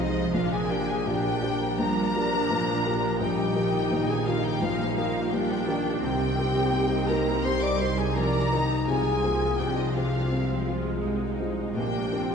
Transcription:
Already playing: C2 C3 F3 G#3 C4 D#4 F4 G#4 C5 D#5 F5 G#5
0.00 F4 G#4
0.16 G#3
0.33 A#1 A#2 A#3 D4 F4 F5
0.52 F3 G#4 G#5
0.70 D4 G4 A#4 G5
0.88 G4 G#4 G#5
1.06 A#1 A#2 G3 D4 G4 A#4 G5
1.25 D5
1.43 D4 G4 A#4 G5
1.61 A#5
1.78 A#1 A#2 F3 G3 D4 A#4 G5 A#5
1.97 D5
2.15 F3 D4 G4 A#4
2.33 F3
2.50 A#1 A#2
2.69 F3
2.85 D4 G4 A#4
3.03 F3
3.20 A#1 A#2 G3 D#4 G4 G5
3.39 A#3
3.55 D#3 F3 G3 D#4 G4 A#4
3.73 G4
3.90 A#1 A#2 D#3 A#4
4.09 G#4 G#5
4.26 D#4 F4 G4 A#4 F5 G5
4.44 G4 G5 A#5
4.61 A#1 A#2 A#3 D#4 F4 F5 G5
4.97 D#4 F4 G4 A#4 F5
5.15 A#3
5.32 A#1 A#2 F3 G3 D4 G4 G5
5.50 A#3
5.67 D#3 D4 G4 A#4
5.86 A#3
6.01 C2 C3 D#3 C4 G4 G5
6.21 G3
6.38 F3 D#4 G4 A#4
6.56 G4
6.73 C2 C3 G3 A#3 A#4
6.92 D#5
7.09 D#4 G4 A#4 G5 A#5
7.28 A#5
7.45 C2 C3 G3 C5 G5 C6
7.63 D5 D#5 D6
7.80 D#4 G4 A#4 C5 C6
7.98 G3 G#4 G#5
8.16 C2 C3 F3 G3 D#4 A#4 D5 A#5
8.35 G3
8.52 D#3 D#4 G4 A#4
8.71 G3
8.87 C2 C3 F3 G#3 F4 G#4 G#5
9.06 G#3
9.22 A#3 C4 F4 G#4
9.42 F4
9.59 C2 C3 C4 D4 G4 G#4 G5
9.77 D#4 C5 D#5
9.95 C4 F4 G#4 F5
10.13 G#5
10.31 C2 C3 G#3 C4 F5
10.50 C5
10.67 C4 F4 G#4
10.86 G#3
11.02 C2 C3 G#3 C4 D#4
11.22 G#3
11.40 C4 F4 G#4
11.57 G#3
11.75 A#1 A#2 A#3 D4 G4 G5
11.94 F3
12.11 C4 D4 F4 A#4
12.29 F4

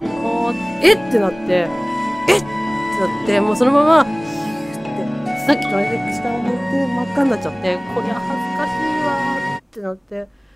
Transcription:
Already playing: E3 D4 E4 G4
0.02 B1 B2 D3 A3 C#5
0.06 D4 E4 A5
0.10 B4
0.17 C#5
0.27 D4
0.45 A3
0.67 D4
0.85 B1 A3 G#5
1.07 D4
1.25 A3
1.47 C#2 D4
1.65 B2 B5
1.87 D4
2.05 D2 A3
2.27 D2 D4
2.45 D2 A3 B5
2.67 D2 D4
2.85 A3
3.07 A#1 D4
3.22 B1 B2 A3 F#4 A5
3.26 D4 E4
3.30 C#5
3.47 D4
3.65 A3 G#5
3.87 A1 D4
4.05 A3
4.27 D4
4.45 A3
4.67 D4
4.85 B2 G#5
5.07 D4
5.25 C#2 A3 F#5
5.47 C#2 D4
5.65 A3 C#6
5.87 B1 D4
6.05 G1 A3
6.27 D4
6.42 G#1 G#2 C#3 F#3 G#3 B3 A#4 A#5
6.46 B3 A#4
6.50 C5
6.56 C#5
6.67 F#4
6.85 C#4
7.07 F#4
7.25 G#1 C#4 G#5
7.47 F#4
7.65 C#4 A#5
7.87 A#1 F#4
8.05 G#3
8.27 F#4
8.45 B1 C#4
8.67 B1 F#4
8.85 B1 C#4
9.06 B1 F#4
9.25 C#4
9.46 G1 F#4

